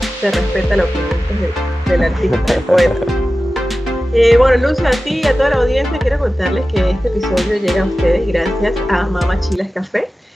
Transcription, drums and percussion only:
0.02 snare
0.33 kick, snare
0.64 kick
1.11 kick, cross-stick
1.87 kick
2.33 kick
2.48 snare
2.78 kick, snare
3.09 kick
3.56 cross-stick
3.70 snare
4.32 kick
4.78 kick
4.92 snare
5.23 kick, snare
5.54 kick
6.01 kick, cross-stick
6.76 kick
7.37 snare
7.68 kick, snare
7.99 kick
8.46 cross-stick
9.21 kick, closed hi-hat
9.52 closed hi-hat

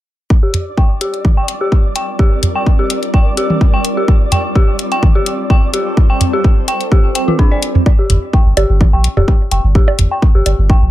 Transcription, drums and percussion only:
0.30 kick
0.54 closed hi-hat, mid tom
0.77 kick
1.01 closed hi-hat
1.14 closed hi-hat
1.25 kick, high tom
1.48 closed hi-hat
1.72 kick
1.96 closed hi-hat
2.19 kick
2.43 closed hi-hat, mid tom
2.66 kick
2.90 closed hi-hat
3.03 closed hi-hat
3.14 kick
3.37 closed hi-hat
3.50 high tom
3.61 kick
3.85 closed hi-hat
4.08 kick
4.32 closed hi-hat, mid tom
4.55 kick
4.79 closed hi-hat
4.92 closed hi-hat
5.03 kick, high tom
5.26 closed hi-hat
5.50 kick
5.74 closed hi-hat
5.97 kick
6.21 closed hi-hat, mid tom
6.44 kick
6.68 closed hi-hat
6.81 closed hi-hat
6.92 kick
7.15 closed hi-hat
7.28 high tom
7.39 kick
7.63 closed hi-hat
7.75 mid tom
7.86 kick, high bongo
8.10 closed hi-hat, mid tom
8.33 kick
8.57 closed hi-hat, high bongo
8.81 kick, high tom
9.04 closed hi-hat
9.17 mid tom, high bongo
9.28 kick
9.51 closed hi-hat
9.75 kick
9.88 high bongo
9.99 closed hi-hat, mid tom
10.22 kick
10.46 closed hi-hat, high bongo
10.70 kick

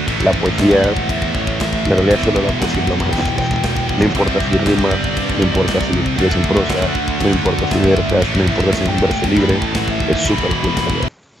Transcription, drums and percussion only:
0.08 kick, crash
0.20 kick
0.33 kick
0.46 kick
0.58 kick, snare, crash
0.71 kick
0.84 kick
0.97 kick
1.09 kick, crash
1.22 kick
1.35 kick
1.47 kick
1.60 kick, snare, crash
1.73 kick
1.85 kick
1.98 kick
2.11 kick, crash
2.23 kick
2.36 kick
2.49 kick
2.62 kick, snare, crash
2.75 kick
2.87 kick
3.00 kick
3.13 kick, crash
3.26 kick
3.38 kick
3.51 kick
3.64 kick, snare, crash
3.77 kick
3.89 kick
4.02 kick
4.15 kick, crash
4.28 kick
4.40 kick
4.53 kick
4.66 kick, snare, crash
4.79 kick
4.91 kick
5.04 kick
5.17 kick, crash
5.30 kick
5.42 kick
5.55 kick
5.68 kick, snare, crash
5.81 kick
5.93 kick
6.06 kick
6.19 kick, crash
6.31 kick
6.44 kick
6.57 kick
6.70 kick, snare, crash
6.82 kick
6.95 kick
7.08 kick
7.21 kick, crash
7.33 kick
7.46 kick
7.59 kick
7.71 kick, snare, crash
7.84 kick
7.97 kick
8.10 kick
8.22 kick, crash
8.35 kick
8.48 kick
8.60 kick
8.72 kick, snare, crash
8.86 kick
8.98 kick
9.11 kick
9.24 kick, crash
9.37 kick
9.49 kick
9.62 kick
9.75 kick, snare, crash
9.88 kick
10.00 kick
10.13 kick
10.25 kick, crash
10.38 kick
10.51 kick
10.64 kick
10.77 kick, snare, crash
10.90 kick
11.03 kick

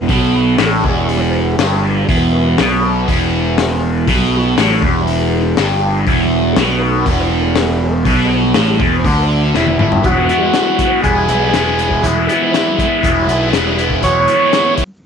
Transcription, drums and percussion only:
0.09 kick, open hi-hat
0.58 snare, open hi-hat
0.84 kick
1.09 open hi-hat
1.59 snare, open hi-hat
2.09 kick, open hi-hat
2.58 snare, open hi-hat
3.08 kick, open hi-hat
3.58 snare, open hi-hat
4.08 kick, open hi-hat
4.58 snare, open hi-hat
4.82 kick
5.07 open hi-hat
5.57 snare, open hi-hat
6.07 kick, open hi-hat
6.56 snare, open hi-hat
7.06 kick, open hi-hat
7.56 snare, open hi-hat
8.05 kick, open hi-hat
8.54 snare, open hi-hat
8.80 kick
9.05 kick, open hi-hat
9.54 snare
9.67 high tom
9.79 mid tom
9.92 floor tom
10.04 kick, closed hi-hat
10.29 closed hi-hat
10.54 snare, closed hi-hat
10.79 kick, closed hi-hat
11.04 kick, closed hi-hat
11.29 closed hi-hat
11.54 snare, closed hi-hat
11.79 closed hi-hat
11.91 kick
12.03 kick, closed hi-hat
12.29 closed hi-hat
12.54 snare, closed hi-hat
12.78 kick, closed hi-hat
13.03 kick, closed hi-hat
13.29 closed hi-hat
13.53 snare, closed hi-hat
13.79 closed hi-hat
13.90 kick
14.03 kick, closed hi-hat
14.28 closed hi-hat
14.53 snare, closed hi-hat
14.78 kick, closed hi-hat

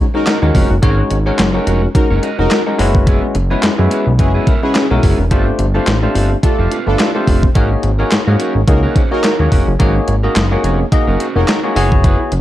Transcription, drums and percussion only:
0.27 snare, clap, closed hi-hat
0.55 kick, open hi-hat
0.83 kick, closed hi-hat
1.11 closed hi-hat
1.39 snare, clap, closed hi-hat
1.67 closed hi-hat
1.95 kick, closed hi-hat
2.23 closed hi-hat
2.51 snare, clap, closed hi-hat
2.79 open hi-hat
2.95 kick
3.07 kick, closed hi-hat
3.35 closed hi-hat
3.63 snare, clap, closed hi-hat
3.91 closed hi-hat
4.19 kick, closed hi-hat
4.47 kick, closed hi-hat
4.75 snare, clap, closed hi-hat
5.03 kick, open hi-hat
5.31 kick, closed hi-hat
5.59 closed hi-hat
5.87 snare, clap, closed hi-hat
6.15 open hi-hat
6.43 kick, closed hi-hat
6.72 closed hi-hat
6.99 snare, clap, closed hi-hat
7.27 kick, open hi-hat
7.43 kick
7.55 kick, closed hi-hat
7.83 closed hi-hat
8.11 snare, clap, closed hi-hat
8.40 closed hi-hat
8.68 kick, closed hi-hat
8.96 kick, closed hi-hat
9.24 snare, clap, closed hi-hat
9.52 kick, open hi-hat
9.80 kick, closed hi-hat
10.08 closed hi-hat
10.36 snare, clap, closed hi-hat
10.64 closed hi-hat
10.92 kick, closed hi-hat
11.20 closed hi-hat
11.48 snare, clap, closed hi-hat
11.76 open hi-hat
11.92 kick
12.04 kick, closed hi-hat
12.32 closed hi-hat

